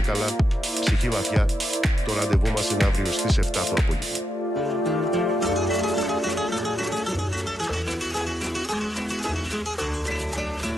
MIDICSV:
0, 0, Header, 1, 3, 480
1, 0, Start_track
1, 0, Key_signature, -1, "major"
1, 0, Tempo, 483871
1, 389, Time_signature, 4, 2, 24, 8
1, 9973, End_track
2, 0, Start_track
2, 0, Title_t, "Analog synth pad"
2, 0, Program_c, 0, 89
2, 0, Note_on_c, 0, 58, 81
2, 0, Note_on_c, 0, 65, 74
2, 0, Note_on_c, 0, 67, 75
2, 0, Note_on_c, 0, 74, 93
2, 350, Note_off_c, 0, 65, 0
2, 350, Note_off_c, 0, 67, 0
2, 351, Note_off_c, 0, 74, 0
2, 389, Note_on_c, 0, 64, 78
2, 389, Note_on_c, 0, 72, 75
2, 389, Note_on_c, 0, 74, 92
2, 2271, Note_off_c, 0, 58, 0
2, 2290, Note_off_c, 0, 64, 0
2, 2311, Note_on_c, 0, 65, 72
2, 2312, Note_on_c, 0, 57, 84
2, 4191, Note_off_c, 0, 72, 0
2, 4191, Note_off_c, 0, 74, 0
2, 4211, Note_off_c, 0, 57, 0
2, 4211, Note_off_c, 0, 65, 0
2, 4228, Note_on_c, 0, 65, 71
2, 4228, Note_on_c, 0, 67, 75
2, 4228, Note_on_c, 0, 74, 91
2, 4229, Note_on_c, 0, 57, 81
2, 7844, Note_off_c, 0, 65, 0
2, 7844, Note_off_c, 0, 67, 0
2, 7844, Note_off_c, 0, 74, 0
2, 7845, Note_off_c, 0, 57, 0
2, 9973, End_track
3, 0, Start_track
3, 0, Title_t, "Drums"
3, 41, Note_on_c, 9, 42, 35
3, 140, Note_off_c, 9, 42, 0
3, 149, Note_on_c, 9, 46, 81
3, 248, Note_off_c, 9, 46, 0
3, 280, Note_on_c, 9, 42, 59
3, 379, Note_off_c, 9, 42, 0
3, 391, Note_on_c, 9, 36, 101
3, 490, Note_off_c, 9, 36, 0
3, 630, Note_on_c, 9, 46, 91
3, 729, Note_off_c, 9, 46, 0
3, 759, Note_on_c, 9, 42, 64
3, 859, Note_off_c, 9, 42, 0
3, 870, Note_on_c, 9, 39, 107
3, 871, Note_on_c, 9, 36, 92
3, 969, Note_off_c, 9, 39, 0
3, 970, Note_off_c, 9, 36, 0
3, 1000, Note_on_c, 9, 42, 50
3, 1099, Note_off_c, 9, 42, 0
3, 1109, Note_on_c, 9, 46, 79
3, 1208, Note_off_c, 9, 46, 0
3, 1239, Note_on_c, 9, 42, 63
3, 1338, Note_off_c, 9, 42, 0
3, 1351, Note_on_c, 9, 36, 98
3, 1450, Note_off_c, 9, 36, 0
3, 1479, Note_on_c, 9, 42, 50
3, 1578, Note_off_c, 9, 42, 0
3, 1588, Note_on_c, 9, 46, 97
3, 1688, Note_off_c, 9, 46, 0
3, 1720, Note_on_c, 9, 42, 64
3, 1819, Note_off_c, 9, 42, 0
3, 1830, Note_on_c, 9, 39, 107
3, 1831, Note_on_c, 9, 36, 91
3, 1930, Note_off_c, 9, 36, 0
3, 1930, Note_off_c, 9, 39, 0
3, 1961, Note_on_c, 9, 42, 36
3, 2060, Note_off_c, 9, 42, 0
3, 2070, Note_on_c, 9, 46, 81
3, 2169, Note_off_c, 9, 46, 0
3, 2201, Note_on_c, 9, 42, 59
3, 2301, Note_off_c, 9, 42, 0
3, 2311, Note_on_c, 9, 36, 102
3, 2410, Note_off_c, 9, 36, 0
3, 2442, Note_on_c, 9, 42, 34
3, 2444, Note_on_c, 9, 39, 34
3, 2541, Note_off_c, 9, 42, 0
3, 2543, Note_off_c, 9, 39, 0
3, 2550, Note_on_c, 9, 46, 93
3, 2650, Note_off_c, 9, 46, 0
3, 2681, Note_on_c, 9, 42, 63
3, 2780, Note_off_c, 9, 42, 0
3, 2791, Note_on_c, 9, 36, 90
3, 2793, Note_on_c, 9, 39, 109
3, 2890, Note_off_c, 9, 36, 0
3, 2892, Note_off_c, 9, 39, 0
3, 2922, Note_on_c, 9, 42, 51
3, 3021, Note_off_c, 9, 42, 0
3, 3031, Note_on_c, 9, 46, 77
3, 3130, Note_off_c, 9, 46, 0
3, 3162, Note_on_c, 9, 42, 62
3, 3261, Note_off_c, 9, 42, 0
3, 3271, Note_on_c, 9, 36, 102
3, 3370, Note_off_c, 9, 36, 0
3, 3401, Note_on_c, 9, 42, 51
3, 3501, Note_off_c, 9, 42, 0
3, 3510, Note_on_c, 9, 46, 92
3, 3609, Note_off_c, 9, 46, 0
3, 3640, Note_on_c, 9, 42, 66
3, 3740, Note_off_c, 9, 42, 0
3, 3750, Note_on_c, 9, 36, 89
3, 3750, Note_on_c, 9, 39, 107
3, 3849, Note_off_c, 9, 36, 0
3, 3849, Note_off_c, 9, 39, 0
3, 3880, Note_on_c, 9, 42, 35
3, 3979, Note_off_c, 9, 42, 0
3, 3988, Note_on_c, 9, 46, 79
3, 4087, Note_off_c, 9, 46, 0
3, 4119, Note_on_c, 9, 42, 62
3, 4218, Note_off_c, 9, 42, 0
3, 9973, End_track
0, 0, End_of_file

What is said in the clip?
καλά, ψυχή βαθιά, το ραντεβού μας είναι αύριο στις 7 το απόγευμα.